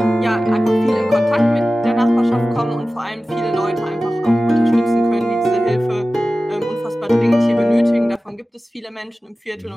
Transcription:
0.00 A2 F4
0.24 C4
0.45 A3
0.66 A4
0.88 G2 C5
1.12 A2 D5
1.37 A#2 D4 F4
1.61 F4
1.83 A#3
2.08 F4
2.31 B2
2.55 D3
2.80 D#2
3.28 D#3 F4
3.54 F#4
3.77 G#4
4.01 F#4
4.24 A#2 A#3 F4
4.49 D#4
4.72 A#3 F4
5.21 F4
5.45 F#4
5.67 B2
6.14 D#3 G#4
6.62 B4
7.09 A#2 A#3 D4 F4 A#4
7.32 D5
7.57 A#3

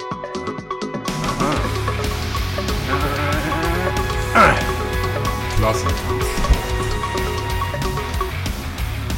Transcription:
Already playing: F#4 B4 B5
0.00 closed hi-hat, shaker
0.11 kick, low woodblock, shaker
0.24 high bongo, shaker
0.35 G#1 F#4, closed hi-hat, shaker
0.47 G#1 G#4, closed hi-hat, low woodblock, shaker
0.58 kick, shaker
0.71 F#4, low woodblock, shaker
0.82 G#1 G#4, closed hi-hat, shaker
0.94 G#1, mid tom, high bongo, shaker
1.05 low woodblock, shaker
1.18 shaker
1.28 closed hi-hat, mid tom, low woodblock, shaker
1.41 F#1 F#4, shaker
1.52 G#4, cross-stick, snare, high bongo, shaker
1.64 G#1, cross-stick, low woodblock, shaker
1.75 F#4, closed hi-hat, shaker
1.88 G#2 G#4, cross-stick, closed hi-hat, low woodblock, shaker
1.99 F#4 G#4, high bongo, downlifter
2.11 low woodblock
2.22 closed hi-hat
2.35 closed hi-hat, low woodblock
2.58 F#4, high bongo
2.69 G#4 G#5, closed hi-hat, low woodblock
2.73 B4
2.81 mid tom
2.93 F#4, low woodblock
3.05 G#4, mid tom
3.16 closed hi-hat
3.28 high bongo, low woodblock
3.52 low woodblock
3.63 F#4, closed hi-hat
3.75 G#4, closed hi-hat
3.86 high bongo, low woodblock
3.99 F#4
4.10 G#4, closed hi-hat, low woodblock
4.22 closed hi-hat
4.46 low woodblock
4.57 closed hi-hat, high bongo
4.69 F#4, mid tom, low woodblock
4.80 G#4
5.04 F#4, closed hi-hat, mid tom, low woodblock
5.16 G#4, high bongo
5.27 low woodblock
5.50 closed hi-hat
5.63 closed hi-hat, low woodblock
5.73 F#4, shaker
5.86 G#4, high bongo, low woodblock
5.95 A#5, closed hi-hat, shaker
6.09 F#4, closed hi-hat, shaker
6.21 G#4, low woodblock, shaker
6.33 shaker
6.44 closed hi-hat, high bongo, low woodblock, shaker
6.56 mid tom, shaker
6.67 shaker
6.80 F#4, mid tom, low woodblock
6.91 G#4, closed hi-hat, shaker
7.03 low woodblock, shaker
7.14 F#4, high bongo, shaker
7.26 G#4, shaker
7.37 closed hi-hat, low woodblock, shaker
7.50 closed hi-hat, shaker
7.61 low woodblock, shaker
7.74 high bongo, shaker
7.85 F#4, closed hi-hat, shaker
7.97 G#4, closed hi-hat, low woodblock, shaker
8.08 shaker
8.21 F#4, low woodblock, shaker

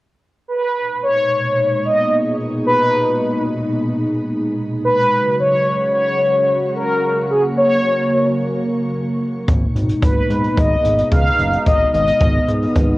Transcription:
0.48 B4
0.76 A#2 B2 G#3 D#4
1.03 C#5
1.85 D#5
2.66 B4
4.85 B4
5.12 C#3 F#3 F#4
5.39 C#5
5.94 C#5
6.75 A#4
7.30 A#3 G#4
7.57 C#5
9.48 G#1 A#2 B2 G#3 D#4, kick, closed hi-hat
9.75 G#1, closed hi-hat
9.89 closed hi-hat
10.03 G#1 B4, kick, closed hi-hat
10.30 G#2, closed hi-hat
10.44 closed hi-hat
10.57 G#1 D#5, kick, closed hi-hat
10.84 G#1, closed hi-hat
10.98 closed hi-hat
11.12 C#2 F5, kick, closed hi-hat
11.39 F#1, closed hi-hat
11.53 closed hi-hat
11.66 G#1 B3 D#5, kick, closed hi-hat
11.94 G#1 D#5, closed hi-hat
12.07 closed hi-hat
12.21 G#1, kick, closed hi-hat
12.48 G#2, closed hi-hat
12.62 closed hi-hat
12.75 G#1, kick, closed hi-hat

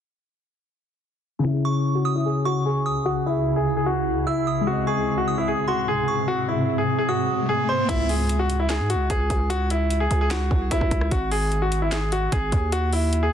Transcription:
1.39 C#3 C#4
1.45 C#2 C#3 E4 G#4
1.51 G#4
1.65 G#4 C#6
1.95 F#4
2.05 D#6
2.15 E4
2.25 G#4
2.45 F#4 C#6
2.66 G#4
2.86 D#6
3.05 F#4
3.26 E4
3.56 G#4
3.77 G#4
3.86 F#4
4.27 E4 E6
4.47 D#6
4.61 G#3 G#4
4.67 G#2 C3 C4 F#4
4.73 D#5
4.87 G#4 C#6
5.18 F#4
5.28 D#6
5.38 E4
5.48 G#4
5.68 F#4 C6
5.88 G#4
6.08 C#6
6.28 F#4, riser
6.48 E4
6.78 G#4
6.98 G#4
7.09 F#4 D#6
7.49 G#4
7.69 C5 C6
7.89 C#2 E4, kick, closed hi-hat, crash
8.09 G#4, open hi-hat
8.29 closed hi-hat
8.39 F#4
8.50 closed hi-hat
8.59 E4
8.70 G#4, snare, clap, closed hi-hat
8.80 G#2
8.90 F#4, closed hi-hat
8.95 C#2
9.10 C#2 G#4, kick, closed hi-hat
9.30 C#2, kick, closed hi-hat
9.50 F#4, closed hi-hat
9.70 E4, closed hi-hat
9.90 closed hi-hat
10.00 G#4
10.11 C#2, closed hi-hat
10.21 G#4
10.31 F#4, snare, clap, closed hi-hat
10.51 C2, kick
10.71 C#2 E4, kick, closed hi-hat
10.81 C#2, kick
10.91 C#2, kick, closed hi-hat
11.01 cross-stick
11.11 G#1 F#4, kick, closed hi-hat
11.31 G#4, open hi-hat
11.52 closed hi-hat
11.62 F#4
11.72 closed hi-hat
11.82 E4
11.92 G#4, snare, clap, closed hi-hat
12.12 F#4, closed hi-hat
12.32 G#1 G#4, kick, closed hi-hat
12.52 D#2, kick, closed hi-hat
12.72 F#4, closed hi-hat
12.93 E4, open hi-hat
13.13 closed hi-hat
13.23 G#4

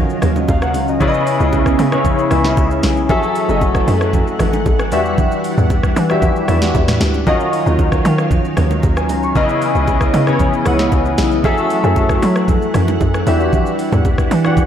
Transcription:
Already playing: C#3 D#3 F#3 C#4 F4 F#4 D#5 F5
0.10 shaker
0.22 D#2, cross-stick, open hi-hat, low conga, shaker
0.36 D#5, low bongo, shaker
0.48 D#2 F5, kick, high bongo, shaker
0.62 F#5, cross-stick, shaker
0.74 C#2, open hi-hat, high bongo, low bongo, shaker
0.88 D#5, shaker
1.00 C#3 B3 C#4 E4 B4 D5, kick, low conga, shaker
1.08 D#5
1.14 shaker
1.27 open hi-hat, shaker
1.40 C#2, shaker
1.53 kick, high bongo, shaker
1.66 kick, cross-stick, shaker
1.79 C#3, open hi-hat, low bongo, shaker
1.92 C#3 C#4 E4 B4 C#5, cross-stick, shaker
2.05 kick, low conga, shaker
2.18 shaker
2.31 C#2 C#3 C#4 E4 B4 E5, cross-stick, open hi-hat, low conga, shaker
2.45 snare, low bongo, shaker
2.57 C#2, kick, high bongo, shaker
2.71 shaker
2.83 B1, snare, open hi-hat, high bongo, low bongo, shaker
2.97 shaker
3.09 E3 F#3 A3 C#4 G#4 A4 E5 F#5, kick, low conga, shaker
3.23 shaker
3.35 open hi-hat, shaker
3.49 F#1 F#3 C#4 G#4 A4 D#5, shaker
3.61 kick, high bongo, shaker
3.75 kick, cross-stick, shaker
3.88 F#2, open hi-hat, low bongo, shaker
4.01 cross-stick, shaker
4.13 kick, low conga, shaker
4.27 shaker
4.39 A1, cross-stick, open hi-hat, low conga, shaker
4.53 low bongo, shaker
4.66 A1, kick, high bongo, shaker
4.79 cross-stick, shaker
4.92 E2 E3 G3 D4 F#4 G4 E5, open hi-hat, high bongo, low bongo, shaker
5.05 shaker
5.18 kick, low conga, shaker
5.31 shaker
5.44 open hi-hat, shaker
5.58 E2, mid tom, shaker
5.70 kick, high bongo, shaker
5.83 kick, cross-stick, shaker
5.96 E3, open hi-hat, low bongo, shaker
6.10 E3 D4 F#4 G4 E5, cross-stick, shaker
6.22 kick, low conga, shaker
6.36 shaker
6.48 E2 E3 D4 F#4 G4 E5, cross-stick, open hi-hat, low conga, shaker
6.62 snare, low bongo, shaker
6.75 E2, kick, high bongo, shaker
6.88 cross-stick, snare, mid tom, shaker
7.01 D2, snare, open hi-hat, high bongo, low bongo, shaker
7.14 high bongo, shaker
7.27 D#3 F#3 C#4 F4 F#4 D#5 F5, kick, low conga, shaker
7.40 shaker
7.53 open hi-hat, shaker
7.66 D#2 D#3 C#4 F4 F#4 D#5, shaker
7.79 kick, high bongo, shaker
7.92 kick, cross-stick, shaker
8.05 D#3, open hi-hat, low bongo, shaker
8.18 cross-stick, shaker
8.31 kick, low conga, shaker
8.45 shaker
8.57 D#2, cross-stick, open hi-hat, low conga, shaker
8.71 low bongo, shaker
8.83 D#2, kick, high bongo, shaker
8.97 G#5, cross-stick, shaker
9.09 C#2 A#5, open hi-hat, high bongo, low bongo, shaker
9.23 C#6, shaker
9.35 C#3 E3 B3 C#4 D#4 B4 D#5, kick, low conga, shaker
9.42 E4
9.49 shaker
9.62 open hi-hat, shaker
9.75 C#2, shaker
9.87 kick, high bongo, shaker
10.01 kick, cross-stick, shaker
10.14 C#3, open hi-hat, low bongo, shaker
10.27 C#3 C#4 E4 B4 C#5, cross-stick, shaker
10.39 kick, low conga, shaker
10.53 shaker
10.65 C#2 C#3 C#4 E4 B4 F#5, cross-stick, open hi-hat, low conga, shaker
10.79 snare, low bongo, shaker
10.92 C#2, kick, high bongo, shaker
11.05 shaker
11.18 B1, snare, open hi-hat, high bongo, low bongo, shaker
11.31 shaker
11.44 F#3 A3 C#4 G#4 A4 E5 F#5, kick, low conga, shaker
11.57 shaker
11.70 open hi-hat, shaker
11.84 F#2 F#3 C#4 G#4 A4 E5, shaker
11.96 kick, high bongo, shaker
12.09 kick, cross-stick, shaker
12.22 F#3, open hi-hat, low bongo, shaker
12.36 cross-stick, shaker
12.48 kick, low conga, shaker
12.62 shaker
12.74 F#2, cross-stick, open hi-hat, low conga, shaker
12.88 low bongo, shaker
13.01 F#2, kick, high bongo, shaker
13.14 cross-stick, shaker
13.27 E2 E3 G3 D4 F#4 G4 E5, open hi-hat, high bongo, low bongo, shaker
13.40 shaker
13.53 kick, low conga, shaker
13.66 shaker
13.79 open hi-hat, shaker
13.92 E2, mid tom, low bongo, shaker
14.05 kick, high bongo, shaker
14.18 kick, cross-stick, shaker
14.31 E3, open hi-hat, low bongo, shaker
14.45 E3 D4 F#4 G4 F#5, cross-stick, shaker
14.57 kick, low conga, shaker

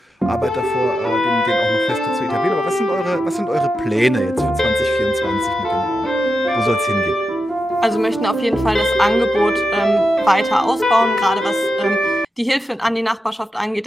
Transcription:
0.21 F1 F4
0.42 A4
0.62 G4
0.83 G4
1.04 E4 B4
1.25 F4
1.46 F4 C5
1.67 E4
1.88 D4 A4
2.08 C4
2.28 F4 G4
2.49 A4
2.70 G4
2.91 G4
3.12 E4
3.32 F4
3.53 F4
3.75 E4
3.95 D4
4.16 C4
4.37 D2 F4
4.59 A4 C5
4.79 G4
5.01 G4
5.22 E4 B4
5.42 F4
5.63 F4 A4
5.83 E4
6.03 D4 C5
6.24 C4
6.45 F4 D5
6.66 A4
6.87 G4
7.08 G4
7.28 E4
7.49 F4
7.70 F4
7.91 E4
8.12 D4
8.32 C4
8.53 C2 E4
8.74 A4 C5
8.95 G4
9.14 G4
9.35 E4 D5
9.56 G4
9.76 G4 E5
9.96 E4
10.17 D4 C5
10.38 C4
10.59 E4
10.79 A4 B4
11.00 G4
11.41 E4 C5
11.62 G4
11.83 G4 D5
12.04 E4

